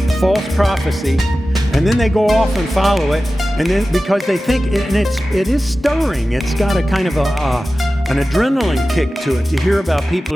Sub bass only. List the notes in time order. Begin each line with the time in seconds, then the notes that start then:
Already playing: C2
0.50 D2
1.05 D#2
1.46 C2
1.74 C3
2.01 C2
2.28 G1
2.70 A#1
3.25 G1
3.66 G1
4.49 A#1
4.91 C2
5.46 A#1
5.86 A#1
6.14 A1
6.42 A#1
7.11 A#1
7.66 C2
8.06 A#1
8.61 C2
9.31 D2
9.86 D#2
9.99 D2
10.27 D2